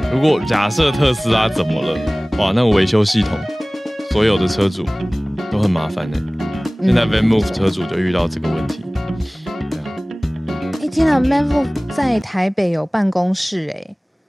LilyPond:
<<
  \new Staff \with { instrumentName = "Lead electric guitar" } { \time 4/4 \key ees \minor \tempo 4 = 118 ees''8 ges''16 bes''16 ges''16 aes''16 a''16 aes''8 ees''16 ges''16 ees''4~ ees''16~ | ees''16 r4. r16 \tuplet 3/2 { ges''4 ees''8 } des''4 | r1 | r1 |
r1 | r1 | }
  \new Staff \with { instrumentName = "Clean electric guitar" } { \time 4/4 \key ees \minor <ges' des'' f''>8 r4 <ges' des'' ges''>8 r8 <ges' des'' f''>8 r8 <ges' des'' f''>8 | <ges' des'' f''>8 <ges' des'' f''>8 r16 <ges' des'' ges''>8 r8 <ges' des'' f''>8 r4 r16 | r8 <ges' des'' f''>8 r8 <ges' des'' f''>8 r8 <ges' des'' f''>8 r16 <ges' des'' f''>8 r16 | r8 <ges' des'' f''>8 r8 <ges' des'' f''>8 r8 <ges' des'' f''>8 r16 <ges' des'' f''>8 r16 |
r8 <ges' des'' f''>8 r8 <ges' des'' f''>8 r8 <ges' des'' f''>8 r16 <ges' des'' f''>8 r16 | r8 <ges' des'' f''>8 r8 <ges' des'' f''>8 r8 <ges' des'' f''>8 r16 <ges' des'' f''>8 r16 | }
  \new Staff \with { instrumentName = "Reed electric piano" } { \time 4/4 \key ees \minor ees16 r16 <ges des' f'>16 <des' f'>16 r16 <ges des' f'>16 ees16 <ges des' f'>16 <des' f'>16 ees16 <ges des' f'>16 r16 ees16 r16 <ges des' f'>16 <des' f'>16 | r8 <ges des' f'>8 r16 <ges des' f'>8 r2 r16 | ees16 r16 <ges des' f'>16 <des' f'>16 r16 <ges des' f'>16 ees16 <ges des' f'>16 <des' f'>16 ees16 <ges des' f'>16 r16 ees16 r16 <ges des' f'>16 <des' f'>16 | ees16 r16 <ges des' f'>16 <des' f'>16 r16 <ges des' f'>16 ees16 <ges des' f'>16 <des' f'>16 ees16 <ges des' f'>16 r16 ees16 r16 <ges des' f'>16 <des' f'>16 |
ees16 r16 <ges des' f'>16 r8 <ges des' f'>16 ees16 <ges des' f'>16 <des' f'>16 ees16 <ges des' f'>16 r16 ees16 r16 <ges des' f'>16 <des' f'>16 | ees16 r16 <ges des' f'>16 <des' f'>16 r16 <ges des' f'>16 ees16 <ges des' f'>16 r16 ees16 <ges des' f'>16 r16 <des' f'>16 ees16 <des' f'>16 r16 | }
  \new Staff \with { instrumentName = "Clean electric guitar" } { \clef bass \time 4/4 \key ees \minor r8 aes16 ges16 bes16 r8 ges16 r8 aes16 r8 aes16 r16 bes16 | r1 | r8 aes16 ges16 bes16 r8 ges16 r8 aes16 r8 aes16 r16 bes16 | r8 aes16 ges16 bes16 r8 ges16 r8 aes16 r8 aes16 r16 bes16 |
r8 aes16 ges16 bes16 r8 ges16 r8 aes16 r8 aes16 r16 bes16 | r8 aes16 ges16 bes16 r8 ges16 r8 aes16 r8 aes16 r16 bes16 | }
  \new Staff \with { instrumentName = "Slap bass" } { \clef bass \time 4/4 \key ees \minor ees,16 r8 des,16 r8. des,16 r8 bes,,8 r16 ees16 r16 d,16 | ees,8 ees,8 r16 ees,8 r8 ees,8 r4 r16 | ees,8. des,16 r8 bes,,8 des,8 r16 des,16 r4 | ees,8. des,16 r8 bes,,8 des,8 r16 des,16 r4 |
ees,8. des,16 r8 bes,,8 r8. des,16 r4 | ees,8. ges,16 r8 ees,8 ees16 ees,16 r16 ees,16 bes,,16 r16 des,16 d,16 | }
  \new DrumStaff \with { instrumentName = "Drums" } \drummode { \time 4/4 <hh bd>8 hh8 <hc hh sn>8 <hh bd>8 <hh bd>8 hh8 <hc hh sn>8 hho8 | <cymc bd sn>8 <bd sn>8 r16 <bd sn>8. r16 <cymc bd sn>8 sn16 sn16 sn16 sn16 sn16 | <cymc bd>8 hh16 hh16 <hc hh sn>8 <hh bd>8 <hh bd>8 hh8 <hc hh sn>8 hh8 | <hh bd>8 hh16 hh16 <hc hh sn>8 <hh bd>8 <hh bd>8 <hh bd>8 <hc hh sn>16 hh16 hh8 |
<hh bd>8 hh16 hh16 <hc hh sn>8 <hh bd>8 <hh bd>8 hh8 <hc hh sn>8 hh8 | <hh bd>8 hh16 hh16 <hc hh sn>8 <hh bd>8 <hh bd>8 <hh bd>8 <hc hh sn>8 hho8 | }
>>